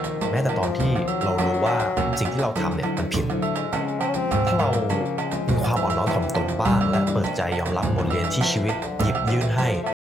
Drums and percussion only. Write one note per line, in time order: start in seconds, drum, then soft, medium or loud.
0.04 pandeiro medium
0.04 maracas medium
0.04 surdo soft
0.21 pandeiro medium
0.21 low agogo medium
0.21 maracas medium
0.21 surdo medium
0.36 pandeiro soft
0.36 maracas soft
0.49 pandeiro medium
0.49 tamborim medium
0.49 low agogo medium
0.63 pandeiro medium
0.63 maracas loud
0.63 surdo soft
0.80 pandeiro medium
0.80 maracas medium
0.80 surdo loud
0.96 pandeiro soft
0.96 tamborim medium
0.96 maracas soft
0.96 surdo soft
1.08 pandeiro medium
1.08 high agogo medium
1.08 maracas medium
1.21 pandeiro medium
1.21 high agogo medium
1.21 maracas medium
1.38 pandeiro medium
1.38 tamborim medium
1.38 low agogo medium
1.38 maracas medium
1.38 surdo medium
1.54 pandeiro soft
1.54 maracas soft
1.66 pandeiro medium
1.66 tamborim medium
1.66 low agogo medium
1.80 pandeiro medium
1.80 maracas medium
1.80 surdo soft
1.97 pandeiro medium
1.97 tamborim loud
1.97 high agogo medium
1.97 maracas medium
1.97 surdo loud
2.13 pandeiro soft
2.13 tamborim medium
2.13 high agogo medium
2.13 maracas soft
2.25 pandeiro medium
2.25 tamborim medium
2.25 high agogo medium
2.25 maracas medium
2.39 pandeiro medium
2.39 maracas medium
2.39 surdo soft
2.56 pandeiro medium
2.56 low agogo medium
2.56 maracas medium
2.56 surdo medium
2.71 pandeiro soft
2.71 maracas soft
2.83 pandeiro medium
2.83 tamborim medium
2.83 low agogo medium
2.97 pandeiro medium
2.97 maracas medium
2.97 surdo soft
3.14 pandeiro medium
3.14 maracas medium
3.14 surdo loud
3.30 pandeiro soft
3.30 tamborim medium
3.30 maracas soft
3.30 surdo soft
3.42 pandeiro medium
3.42 high agogo medium
3.56 pandeiro medium
3.56 high agogo medium
3.56 maracas medium
3.73 pandeiro medium
3.73 tamborim medium
3.73 low agogo medium
3.73 maracas medium
3.73 surdo medium
3.88 pandeiro soft
3.88 maracas soft
4.01 pandeiro medium
4.01 tamborim medium
4.01 low agogo medium
4.01 maracas medium
4.14 pandeiro medium
4.14 maracas medium
4.14 surdo soft
4.31 pandeiro medium
4.31 tamborim medium
4.31 high agogo medium
4.31 maracas loud
4.31 surdo loud
4.47 pandeiro soft
4.47 tamborim medium
4.47 high agogo medium
4.47 maracas soft
4.59 pandeiro medium
4.59 tamborim medium
4.59 high agogo medium
4.59 surdo soft
4.73 pandeiro medium
4.73 maracas medium
4.73 surdo soft
4.90 pandeiro medium
4.90 low agogo medium
4.90 maracas medium
4.90 surdo medium
5.06 pandeiro soft
5.06 maracas soft
5.18 pandeiro medium
5.18 tamborim medium
5.18 low agogo medium
5.18 maracas medium
5.32 pandeiro medium
5.32 maracas medium
5.32 surdo soft
5.49 pandeiro medium
5.49 maracas medium
5.49 surdo loud
5.64 pandeiro soft
5.64 tamborim medium
5.64 maracas soft
5.64 surdo soft
5.76 pandeiro medium
5.76 high agogo medium
5.76 maracas medium
5.90 pandeiro medium
5.90 high agogo medium
5.90 maracas medium
6.07 pandeiro medium
6.07 tamborim medium
6.07 low agogo medium
6.07 maracas medium
6.07 surdo medium
6.22 pandeiro soft
6.22 maracas soft
6.35 pandeiro medium
6.35 tamborim medium
6.35 low agogo medium
6.48 pandeiro medium
6.48 maracas medium
6.48 surdo soft
6.65 pandeiro medium
6.65 tamborim medium
6.65 high agogo loud
6.65 maracas loud
6.65 surdo loud
6.81 pandeiro soft
6.81 tamborim medium
6.81 high agogo medium
6.81 maracas soft
6.93 pandeiro medium
6.93 tamborim medium
6.93 high agogo medium
7.07 pandeiro medium
7.07 maracas medium
7.07 surdo soft
7.24 pandeiro medium
7.24 low agogo medium
7.24 maracas medium
7.24 surdo medium
7.40 pandeiro soft
7.40 maracas soft
7.52 pandeiro medium
7.52 tamborim medium
7.52 low agogo medium
7.66 pandeiro medium
7.66 maracas medium
7.66 surdo soft
7.83 pandeiro medium
7.83 maracas medium
7.83 surdo loud
7.98 pandeiro soft
7.98 tamborim medium
7.98 maracas soft
7.98 surdo soft
8.10 pandeiro medium
8.10 high agogo medium
8.24 pandeiro medium
8.24 high agogo medium
8.24 maracas medium
8.41 pandeiro medium
8.41 tamborim medium
8.41 low agogo medium
8.41 maracas medium
8.41 surdo medium
8.56 pandeiro soft
8.56 maracas soft
8.69 pandeiro medium
8.69 tamborim medium
8.69 low agogo medium
8.69 maracas medium
8.82 pandeiro medium
8.82 maracas medium
8.82 surdo soft
8.99 pandeiro medium
8.99 tamborim medium
8.99 high agogo medium
8.99 maracas loud
8.99 surdo loud
9.15 pandeiro soft
9.15 tamborim medium
9.15 high agogo medium
9.15 maracas soft
9.27 pandeiro medium
9.27 tamborim medium
9.27 high agogo medium
9.27 maracas medium
9.41 pandeiro medium
9.41 maracas medium
9.41 surdo soft
9.58 pandeiro medium
9.58 low agogo medium
9.58 maracas medium
9.58 surdo medium
9.74 pandeiro soft
9.74 maracas soft
9.86 pandeiro medium
9.86 tamborim medium
9.86 low agogo medium
9.86 maracas medium